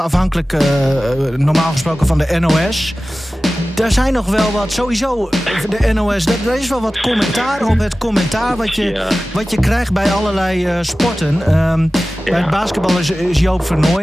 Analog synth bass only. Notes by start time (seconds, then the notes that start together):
0.13 F1
2.02 C2
3.91 G1
5.80 A#1
7.69 F1
9.58 C2
11.47 G1
13.36 A#1